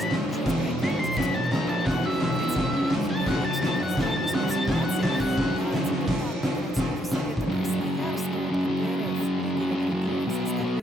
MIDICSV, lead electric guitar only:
0, 0, Header, 1, 2, 480
1, 0, Start_track
1, 0, Tempo, 349854
1, 634, Time_signature, 4, 2, 24, 8
1, 14813, End_track
2, 0, Start_track
2, 0, Title_t, "Lead electric guitar"
2, 0, Program_c, 0, 29
2, 0, Note_on_c, 0, 83, 90
2, 174, Note_off_c, 0, 83, 0
2, 1145, Note_on_c, 0, 85, 104
2, 1356, Note_off_c, 0, 85, 0
2, 1361, Note_on_c, 0, 84, 88
2, 1606, Note_off_c, 0, 84, 0
2, 1606, Note_on_c, 0, 83, 97
2, 1834, Note_off_c, 0, 83, 0
2, 1853, Note_on_c, 0, 81, 98
2, 2079, Note_off_c, 0, 81, 0
2, 2089, Note_on_c, 0, 82, 99
2, 2311, Note_off_c, 0, 82, 0
2, 2317, Note_on_c, 0, 81, 81
2, 2544, Note_on_c, 0, 78, 88
2, 2551, Note_off_c, 0, 81, 0
2, 2819, Note_off_c, 0, 78, 0
2, 2819, Note_on_c, 0, 76, 101
2, 3043, Note_off_c, 0, 76, 0
2, 3068, Note_on_c, 0, 76, 111
2, 3987, Note_off_c, 0, 76, 0
2, 4260, Note_on_c, 0, 81, 107
2, 4485, Note_off_c, 0, 81, 0
2, 4503, Note_on_c, 0, 78, 97
2, 4724, Note_off_c, 0, 78, 0
2, 4729, Note_on_c, 0, 81, 104
2, 4959, Note_off_c, 0, 81, 0
2, 4975, Note_on_c, 0, 81, 101
2, 5202, Note_off_c, 0, 81, 0
2, 5254, Note_on_c, 0, 78, 95
2, 5462, Note_off_c, 0, 78, 0
2, 5521, Note_on_c, 0, 81, 108
2, 5705, Note_off_c, 0, 81, 0
2, 5721, Note_on_c, 0, 81, 95
2, 5936, Note_off_c, 0, 81, 0
2, 5963, Note_on_c, 0, 78, 95
2, 6176, Note_off_c, 0, 78, 0
2, 6181, Note_on_c, 0, 81, 92
2, 6406, Note_off_c, 0, 81, 0
2, 6431, Note_on_c, 0, 81, 114
2, 6631, Note_off_c, 0, 81, 0
2, 6637, Note_on_c, 0, 78, 101
2, 6873, Note_off_c, 0, 78, 0
2, 6900, Note_on_c, 0, 81, 99
2, 7125, Note_off_c, 0, 81, 0
2, 7145, Note_on_c, 0, 78, 97
2, 7601, Note_off_c, 0, 78, 0
2, 14813, End_track
0, 0, End_of_file